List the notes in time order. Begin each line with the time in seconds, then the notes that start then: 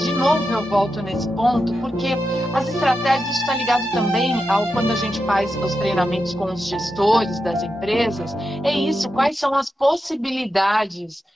Already playing: D1 D2 A2 D3 F3 A3 D5
0.32 A2
0.73 D3
1.13 A1 A2
1.53 A#1 A#2
1.93 F3 C5
2.32 D4
2.74 F4 D5
3.15 A5
3.93 F3 G5
4.33 F5
4.73 D1 D2 D5
5.13 A2 C5
5.53 D3
5.94 F3
6.72 A5
7.13 A2 G5
7.53 F5
7.93 G1 G2
8.34 D3
8.74 G3
9.14 A#3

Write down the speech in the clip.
De novo, eu volto nesse ponto, porque as estratégias, isso está ligado também ao quando a gente faz os treinamentos com os gestores das empresas, é isso, quais são as possibilidades?